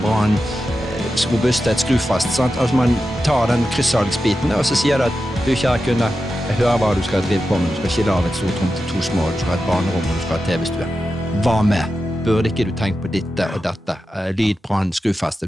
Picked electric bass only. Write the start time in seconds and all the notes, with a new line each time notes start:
0.06 D2
0.37 E1
0.68 E1
1.01 E1
1.32 E1
1.63 E1
1.93 E1
2.25 E1
2.55 E2
2.87 E1
3.49 E1
4.12 E1
4.43 B1
4.73 E2
5.05 E1
5.36 F#1
5.67 F#1
5.98 F#1
6.29 F#1
6.61 F#1
6.92 F#1
7.23 F#1
7.54 D2
7.86 E1
8.47 E1
9.09 E1
9.42 B1
9.72 E2
10.05 E1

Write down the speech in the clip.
brann, eh, robusthet, skrufast. Sant? Altså Man tar den kryssalgsbiten, og så sier det at du, kjære kunde, jeg hører hva du skal drive på med, du skal skille av et stort rom til to små, du skal ha et barnerom og du skal ha TV-stue. Hva med? Burde ikke du tenkt på dette og dette? Eh, Lyd, brann, skrufeste.